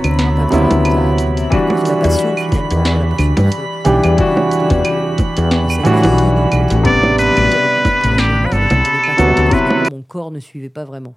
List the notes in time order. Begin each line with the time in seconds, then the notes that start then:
Already playing: C3 F#3 B3 E4 F#4 B5
0.04 D2, closed hi-hat, claves, shaker
0.19 snare, closed hi-hat, shaker
0.50 D2 C3 F#3 B3 E4, closed hi-hat, shaker
0.71 D2, closed hi-hat, high bongo, shaker
0.85 closed hi-hat, claves, shaker
1.18 closed hi-hat, shaker
1.37 closed hi-hat, shaker
1.50 E3 G3 D4 F#4, kick, closed hi-hat, claves, shaker
1.70 high bongo
1.85 closed hi-hat, shaker
2.04 E2, closed hi-hat, shaker
2.19 closed hi-hat, shaker
2.37 claves
2.52 kick, closed hi-hat, high bongo, shaker
2.71 E2, closed hi-hat, shaker
2.85 snare, closed hi-hat, shaker
3.18 D2, closed hi-hat, claves, shaker
3.37 G2, closed hi-hat, high bongo, shaker
3.52 closed hi-hat, shaker
3.85 B1 E3 G3 D4 G4, closed hi-hat, shaker
4.04 E2, closed hi-hat, claves, shaker
4.17 E3 G3 D4 F#4, kick, closed hi-hat, shaker
4.37 high bongo
4.51 closed hi-hat, shaker
4.70 E2, kick, closed hi-hat, shaker
4.85 closed hi-hat, claves, shaker
5.18 kick, closed hi-hat, high bongo, shaker
5.37 E2, closed hi-hat, shaker
5.51 snare, closed hi-hat, shaker
5.70 claves
5.84 A2 E3 G3 D4 F#4, closed hi-hat, shaker
6.03 B1, closed hi-hat, high bongo, shaker
6.18 closed hi-hat, shaker
6.52 B1, closed hi-hat, claves, shaker
6.70 A1, closed hi-hat, shaker
6.84 C3 G3 B3 D4 D5, kick, closed hi-hat, shaker
7.04 high bongo
7.19 B4, closed hi-hat, shaker
7.37 A1, closed hi-hat, claves, shaker
7.52 closed hi-hat, shaker
7.85 kick, closed hi-hat, high bongo, shaker
8.04 A1, closed hi-hat, shaker
8.18 G4, snare, closed hi-hat, claves, shaker
8.46 B4
8.52 G1 A4, closed hi-hat, shaker
8.70 C2, closed hi-hat, high bongo, shaker
8.85 closed hi-hat, shaker
9.04 claves
9.17 D2 C3 F#3 B3 F#4, closed hi-hat, shaker
9.37 D2, closed hi-hat, shaker
9.50 C3 F#3 B3 E4 B4, kick, closed hi-hat, shaker
9.70 high bongo
9.85 closed hi-hat, claves